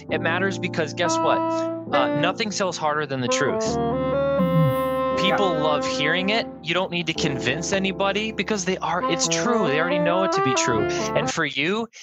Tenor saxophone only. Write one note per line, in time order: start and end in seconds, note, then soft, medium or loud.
1.04 1.87 E4 medium
1.94 2.27 D4 medium
3.28 3.51 C4 medium
3.49 3.71 A3 medium
3.70 3.93 A#3 medium
3.92 4.14 C4 medium
4.13 4.40 C#4 medium
4.39 6.60 C4 medium
9.02 9.27 C4 medium
9.25 9.47 E3 medium
9.45 9.69 A3 medium
9.67 9.92 C4 medium
9.90 10.13 D4 medium
10.12 10.35 E4 medium
10.34 10.57 G4 medium
10.55 10.80 E4 medium
10.78 11.02 F4 medium
11.00 11.24 A3 medium
11.23 11.31 C4 medium